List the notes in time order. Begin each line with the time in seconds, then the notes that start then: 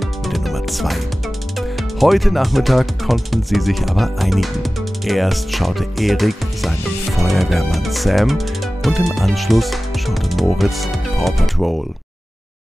Already playing: G3
0.00 G1 G3 D4 G4, kick, closed hi-hat
0.07 B4
0.13 closed hi-hat
0.24 D3 F#3 F#4, closed hi-hat
0.35 G1, kick, closed hi-hat
0.46 B3 B4
0.68 B1, kick, closed hi-hat
0.79 A3 A4, closed hi-hat
0.90 B3 B4, snare, clap, closed hi-hat
1.01 closed hi-hat
1.12 G1, kick, closed hi-hat
1.23 A3 A4, closed hi-hat
1.34 closed hi-hat
1.42 G2, closed hi-hat
1.49 closed hi-hat
1.56 B3 B4, closed hi-hat
1.62 G1
1.78 G1 A3 A4, kick, closed hi-hat
1.90 closed hi-hat
2.00 G2, closed hi-hat
2.11 G2, kick, closed hi-hat
2.22 G3 G4
2.45 G1, kick, open hi-hat
2.55 B3 B4, closed hi-hat
2.67 B3 B4, snare, clap, closed hi-hat
2.78 closed hi-hat
2.89 G1, kick, closed hi-hat
2.99 A3 A4, closed hi-hat
3.11 G1, kick, closed hi-hat
3.18 closed hi-hat
3.25 closed hi-hat
3.33 G1, kick, closed hi-hat
3.50 G3 D4
3.54 G1 G3 G4, kick, closed hi-hat
3.60 B4
3.66 closed hi-hat
3.77 F#3 F#4, closed hi-hat
3.88 G1, kick, closed hi-hat
3.99 B3 B4
4.21 G1, kick, closed hi-hat
4.32 A3 A4, closed hi-hat
4.43 B3 B4, snare, clap, closed hi-hat
4.54 closed hi-hat
4.65 G2, kick, closed hi-hat
4.76 A3 A4, closed hi-hat
4.87 closed hi-hat
4.95 closed hi-hat
5.02 closed hi-hat
5.09 B3 B4, closed hi-hat
5.31 G1 A3 A4, kick, closed hi-hat
5.42 closed hi-hat
5.53 snare, clap, closed hi-hat
5.64 G2, closed hi-hat
5.76 G3 G4
5.81 G1
5.98 B1, kick, open hi-hat
6.09 B3 B4, closed hi-hat
6.19 snare, clap, closed hi-hat, reverse cymbal
6.31 closed hi-hat
6.42 G1 A3 A4, kick, closed hi-hat
6.53 closed hi-hat
6.64 kick, snare
6.85 G3 G4
7.02 G3 D4
7.07 G1 G2 B2 D3 G3 G4 D5 F#5 B5, kick, closed hi-hat, impact
7.13 B4
7.19 closed hi-hat
7.30 D3 F#3 F#4, closed hi-hat
7.41 G1, kick, closed hi-hat
7.52 B3 B4 G5
7.74 B1, kick, closed hi-hat
7.85 A3 A4, closed hi-hat
7.96 B3 B4, snare, clap, closed hi-hat
8.07 closed hi-hat
8.18 G1, kick, closed hi-hat
8.29 A3 A4, closed hi-hat
8.40 closed hi-hat
8.47 G2, closed hi-hat
8.55 closed hi-hat
8.62 B3 B4, closed hi-hat
8.68 G1
8.84 G1 A3 A4 E5 A5, kick, closed hi-hat
8.95 closed hi-hat
9.06 G2, closed hi-hat
9.17 G2, kick, closed hi-hat
9.28 G3 G4 G5
9.50 G1, kick, open hi-hat
9.61 B3 B4, closed hi-hat
9.72 B3 B4, snare, clap, closed hi-hat
9.83 closed hi-hat
9.94 G1, kick, closed hi-hat
10.05 A3 A4, closed hi-hat
10.16 G1, kick, closed hi-hat
10.24 closed hi-hat
10.31 closed hi-hat
10.39 G1, kick, closed hi-hat
10.56 G3 D4
10.60 G1 G2 B2 D3 G3 G4 F#5, kick, closed hi-hat
10.66 B4
10.72 closed hi-hat
10.83 F#3 F#4, closed hi-hat
10.94 G1, kick, closed hi-hat
11.05 B3 B4 G5
11.27 G1, kick, closed hi-hat
11.38 A3 A4, closed hi-hat